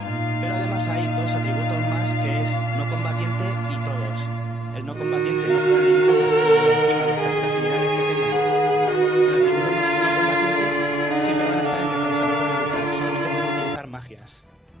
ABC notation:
X:1
M:4/4
L:1/8
Q:1/4=53
K:Ebm
V:1 name="Violin"
F4 F4 | e f g2 a2 g e | f2 =d g f2 d f |]
V:2 name="Violin"
f6- f z | B2 d e e d c2 | B2 A2 B4 |]
V:3 name="Viola"
E4 =D4 | G2 B2 A3 G | F3 E =D2 F2 |]
V:4 name="Cello" clef=bass
B,,8 | E,8 | =D,8 |]